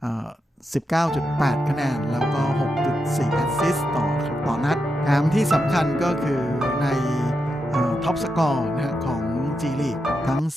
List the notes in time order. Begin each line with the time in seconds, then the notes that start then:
1.08 D2 A4 A5
1.24 D3
1.38 F4
1.52 D4
1.66 D3
1.81 D4
1.95 D3
2.09 A2
2.21 D3 G4 G5
2.37 A2
2.51 F4
2.65 D4
2.77 D3 F4 F5
2.93 D4
3.06 D3
3.19 A2
3.31 A#1 A#4 A#5
3.47 D3
3.59 G4 D5 D6
3.74 D4
3.89 D3
4.03 D4
4.16 D3
4.29 A#2
4.43 A#1
4.57 D3
4.71 G4
4.84 D4
4.98 D3
5.12 D4
5.26 D3
5.40 A#2
5.51 A1 E5 E6
5.67 C#3
5.81 E4
5.95 C#4
6.08 A3
6.22 C#4
6.36 A3
6.50 C#3
6.61 A#1 D5 D6
6.77 D3
6.91 G4
7.05 D4
7.19 D3
7.32 D4
7.47 D3
7.61 A#2
7.74 A1 C#5 C#6
7.91 E3
8.05 E4
8.20 A3
8.35 E3
8.49 E4
8.64 A3
8.78 E3
8.92 E2
9.07 E3
9.21 E4
9.35 A3
9.49 E3
9.64 E4
9.79 A3
9.93 E3
10.05 B1 D5 D6
10.22 E3
10.36 E4